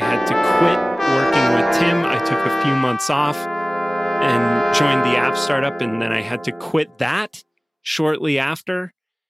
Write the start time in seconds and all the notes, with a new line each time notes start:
0.00 B1 F3 G3 D4 G4
0.33 A4
0.47 B3
0.97 C2 E3 G3 A#3 G4
1.32 A#4
1.66 F4
2.01 E3 G3 A#3 G4
3.15 F2 F3 G#3 C4 F4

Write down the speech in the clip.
had to quit working with Tim. I took a few months off and joined the app startup and then I had to quit that shortly after